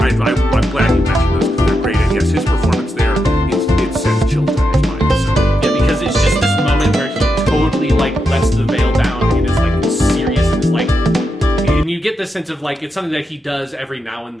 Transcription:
Already playing: B3 C4 E4 G4 A4
0.00 A3, kick, closed hi-hat
0.10 A2, closed hi-hat
0.26 D4, snare
0.36 C4 G4 A4, muted clean electric guitar stroke, muted fingered electric bass stroke, kick, closed hi-hat
0.53 A2 C4, kick, closed hi-hat
0.62 muted clean electric guitar stroke, snare, closed hi-hat
0.79 A1 A3 C4 G4 A4
0.89 B3 D4 E4 G4, kick, closed hi-hat
1.05 F1 D4 E4 G4, closed hi-hat
1.15 E1 D4 E4 G4, kick, closed hi-hat
1.32 muted clean electric guitar stroke
1.41 A3 B3 D4 E4 G4, snare, closed hi-hat
1.58 G1 B3 D4 E4 F4 G4, kick, closed hi-hat
1.66 G4, snare, closed hi-hat
1.84 B3, muted fingered electric bass stroke
1.94 E1 D4 E4 G4, muted clean electric guitar stroke, kick, open hi-hat
2.10 G3, closed hi-hat
2.20 E2, closed hi-hat
2.37 B3, snare
2.46 D4 E4 G4, muted clean electric guitar stroke, muted fingered electric bass stroke, kick, closed hi-hat
2.63 E2 A3, closed hi-hat
2.72 B3, snare, closed hi-hat
2.99 D4 E4 G4, muted clean electric guitar stroke, kick, closed hi-hat
3.16 G3, closed hi-hat
3.25 D2 C4 D4 E4 F4 A4 C5, kick, closed hi-hat
3.43 muted clean electric guitar stroke
3.52 C4 E4 F4 A4, snare, closed hi-hat
3.68 F2 C4 D4 E4 F4 A4 C5, kick, closed hi-hat
3.78 snare, closed hi-hat
3.95 D4, muted fingered electric bass stroke
4.04 A2 D4 F4 C5, muted clean electric guitar stroke, open hi-hat
4.21 A3, kick, closed hi-hat
4.31 D3, closed hi-hat
4.48 D4, snare
4.57 D4 F4 C5, muted clean electric guitar stroke, muted fingered electric bass stroke, kick, closed hi-hat
4.74 D3 C4, kick, closed hi-hat
4.83 muted clean electric guitar stroke, snare, closed hi-hat
5.00 D2 A3 D4 F4 C5
5.10 A1 C4 C5, kick, open hi-hat
5.26 G#1 D4 F4 C5, closed hi-hat
5.36 G1 G3 B3 D4 F4 G4 A4 B4 D5, kick, closed hi-hat
5.54 muted clean electric guitar stroke
5.63 A3 B3 D4 F4 A4 D5, snare, closed hi-hat
5.79 B1 B3 D4 F4 G4 A4 B4, kick, closed hi-hat
5.89 snare, closed hi-hat
6.06 B3 E5, muted fingered electric bass stroke
6.15 G1 F4 G4 B4 D5, muted clean electric guitar stroke, kick, open hi-hat
6.26 C5
6.32 G3 D5, closed hi-hat
6.41 G2 F5, closed hi-hat
6.58 B3, snare
6.68 F4 G4 B4, muted fingered electric bass stroke, muted clean electric guitar stroke, kick, closed hi-hat
6.84 G2 A3, closed hi-hat
6.94 B3 E5, snare, closed hi-hat
7.16 E5
7.20 F4 G4 B4 D5, muted clean electric guitar stroke, kick, closed hi-hat
7.37 G3, closed hi-hat
7.46 A1 A3 B3 C4 E4 G4 A4 C5, kick, closed hi-hat
7.64 muted clean electric guitar stroke
7.73 B3 C4 E4 G4, snare, closed hi-hat
7.90 C2 A3 C4 E4 G4 A4 C5, kick, closed hi-hat
7.99 snare, closed hi-hat
8.16 D4, muted fingered electric bass stroke
8.25 E2 G4 A4 C5, muted clean electric guitar stroke, open hi-hat
8.42 A3, kick, closed hi-hat
8.52 A2, closed hi-hat
8.69 D4, snare
8.78 G4 A4 C5, muted clean electric guitar stroke, muted fingered electric bass stroke, kick, closed hi-hat
8.95 A2 C4, kick, closed hi-hat
9.04 muted clean electric guitar stroke, snare, closed hi-hat
9.21 A1 A3 G4 A4 C5
9.31 E1 B3 D4 E4 G4, kick, closed hi-hat
9.47 F1 E4 G4 D5, closed hi-hat
9.57 E2 E4 G4 D5, kick, closed hi-hat
9.74 muted clean electric guitar stroke
9.83 A3 B3 D4 E4 A4, snare, closed hi-hat
10.00 G2 B3 D4 E4 G4 D5, kick, closed hi-hat
10.10 snare, closed hi-hat
10.27 B3, muted fingered electric bass stroke
10.36 E2 E4 G4 D5, muted clean electric guitar stroke, kick, open hi-hat
10.53 G3, closed hi-hat
10.62 E3, closed hi-hat
10.79 B3, snare
10.88 E4 G4 D5, muted clean electric guitar stroke, muted fingered electric bass stroke, kick, closed hi-hat
11.06 E3 A3, closed hi-hat
11.15 B3, snare, closed hi-hat
11.40 E4 G4 D5, muted clean electric guitar stroke, kick, closed hi-hat
11.58 G3, closed hi-hat
11.67 D2 C4 D4 E4 F4 A4 C5 D5, kick, closed hi-hat

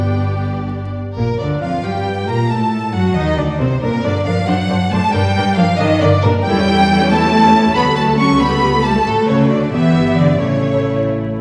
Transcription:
Already playing: G1 G2 B3 D4 G4 D5 G5
1.17 A#1 A#2 A#3 A#4
1.39 D2 D3 D4 D5
1.62 F2 F3 F4 F5
1.84 G2 G3 G4 G5
2.28 A#2 A#3 A#4 A#5
2.50 A2 A3 A4 A5
2.94 F#2 F#3 F#4 F#5
3.15 D#2 D#3 D#4 D#5
3.38 D2 D3 D4 D5
3.59 C2 C3 C4 C5
3.82 G2 A#2 D4 A#4
4.03 G2 D3 D4 A#4 D5
4.25 G2 F3 D4 A#4 F5
4.47 F#2 F#3 D4 C5 F#5
4.70 F#2 D4 C5
4.91 F#2 A3 D4 C5 A5
5.13 G2 G3 D4 A#4 G5
5.35 G2 D4 A#4
5.55 G2 F3 D4 A#4 F5
5.77 G2 D#3 D4 A#4 D#5
6.00 G2 D3 D4 A#4 D5
6.23 G2 A#2 D4 A#4
6.44 E2 G3 E4 A4 G5
6.57 C#4 G4
6.69 E4 A4
6.79 C#4 G4
6.90 E4 A4
7.01 C#4 G4
7.11 A3 E4 A4 A5
7.23 C#4 G4
7.33 E4 A4
7.44 C#4 G4
7.54 E4 A4
7.65 C#4 G4
7.76 D2 F#3 B3 F#4 B5
7.86 A3 A4
7.96 F#3 A3 F#4 A5
8.07 A3 A4
8.18 F#3 C#4 F#4 C#6
8.30 A3 A4
8.40 C#2 G3 B3 G4 B5
8.50 A3 A4
8.61 G3 G4
8.72 A3 A4
8.83 G3 A3 G4 A5
8.95 A3 A4
9.06 D2 A2 A3 F#4 A4
9.28 C#3 C#5
9.50 D3 D5
9.72 G1 E3 B3 G4 E5
10.17 D3 D5
10.39 A1 C#3 A3 E4 C#5

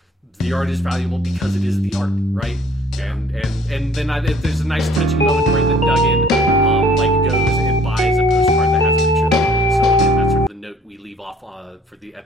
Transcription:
0.40 F2, kick, open hi-hat
0.91 closed hi-hat
1.25 open hi-hat
1.42 G2, kick, open hi-hat
1.92 G2, closed hi-hat
2.42 C2, kick, open hi-hat
2.92 closed hi-hat
3.43 A#1, kick, open hi-hat
3.94 closed hi-hat
4.27 kick, open hi-hat
4.44 D#2, kick, open hi-hat
4.78 snare
4.95 D#3 G3 C#4 F4, closed hi-hat
5.20 G#4
5.28 A4, open hi-hat
5.46 A#1 D#3 G3 C#4 F4, kick, open hi-hat
5.82 A#4
5.96 closed hi-hat
6.30 D2 G4, snare, ride
6.47 G1 D#3 G3 C#4 F4
6.83 A4
6.97 closed hi-hat
7.29 open hi-hat
7.33 G4
7.47 A#1, kick, open hi-hat
7.96 F#4, closed hi-hat
8.30 open hi-hat
8.47 D#2 G4, kick, open hi-hat
8.81 A4
8.98 closed hi-hat
9.31 G4, snare, ride
9.48 A#1
9.82 snare
9.99 D#3 G3 C#4 F4, closed hi-hat

